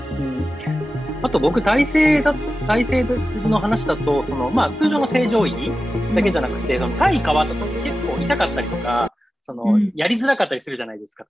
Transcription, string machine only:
Already playing: C#4 G#4 D#5 F5
0.39 D#4 F4
4.83 A#3 F4 C#5

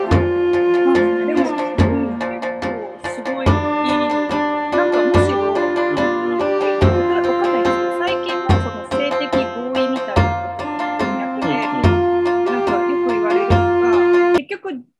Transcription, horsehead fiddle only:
0.09 F4
1.35 D4
1.77 A#3
3.49 D4
4.31 D4
4.72 F4
5.14 G4
5.56 F4
5.97 F4
6.39 G4
6.81 F4
10.60 D4
11.01 C4
11.43 D4
11.84 F4
12.46 G4
12.67 F4
13.31 G4
13.52 F4

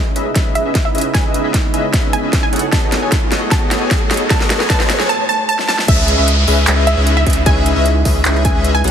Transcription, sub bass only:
Already playing: C#2
0.16 C#2
0.36 C#2
0.65 C#2
0.95 C#2
1.15 C#2
1.44 C#2
1.74 C#2
1.94 C#2
2.23 C#2
2.53 B1
2.72 B1
3.02 B1
3.32 B1
3.51 B1
3.81 B1
4.11 B1
4.30 B1
4.60 B1
4.70 B1
4.99 B1
5.88 C#2
6.18 C#2
6.48 C#2
6.67 C#2
6.97 C#2
7.26 C#2
7.46 C#2
7.76 C#2
8.05 C#2
8.25 C#2
8.55 C#2
8.84 B1

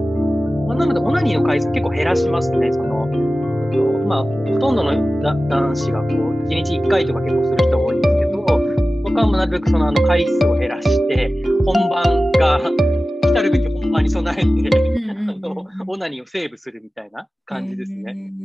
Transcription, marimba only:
Already playing: E2
0.15 A3 D4 E4
0.46 D3
0.75 C4 D4 F4
1.05 A2
1.34 C4 D4 F4
1.65 F2
1.94 F4 G4
2.08 C4 F4 A#4
2.24 C3
2.53 C4 F4 G4
2.84 D3
3.12 C4 D4 F4
3.43 A2
3.72 C4 D4 G4
4.02 A2
4.31 D4 E4
4.46 A3 D4 G4
4.62 E2
4.91 A3 D4 E4
5.21 D3
5.50 C4 D4 F4
5.81 A2
6.10 C4 D4 E4
6.40 F2
6.69 F4 G4
6.84 C4 F4 G4
7.00 C3
7.28 C4 F4 G4
7.88 C4 D4 F4
8.47 C4 D4 F4
9.07 A3 D4 E4
9.66 A3 D4 E4
10.25 C4 D4 F4
10.85 C4 D4 G4
11.44 C4 F4 G4
12.04 C4 F4 G4
12.63 C4 D4 F4
13.23 C4 D4 F4
13.82 A3 D4 E4
14.41 A3 D4 E4

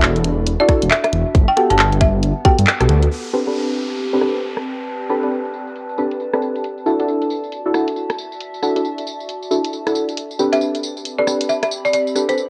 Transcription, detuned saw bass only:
Already playing: E1
0.82 E1
1.13 E1
1.35 G1
1.70 G1
2.58 G2
2.81 B1
2.89 D2

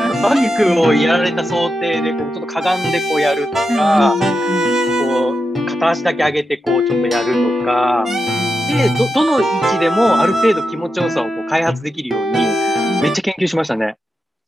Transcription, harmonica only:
Already playing: D5
0.12 F5
0.35 F5
2.61 G5
3.55 A#4 D5 F5
3.77 D5
4.00 A#4
4.21 D4 G4 B4
8.06 G5
8.95 G5
9.17 D5
9.41 A#4
9.62 A4 C5 E5
12.35 G5
13.02 D5

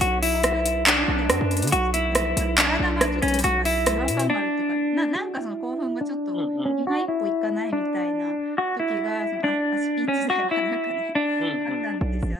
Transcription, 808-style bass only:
0.01 B1
1.08 B1
1.30 F#2
1.41 F#2
1.62 D3
1.72 B1
2.37 B1
2.80 B1
3.22 B1
3.44 B1
4.08 B2
12.01 B1
12.23 A1

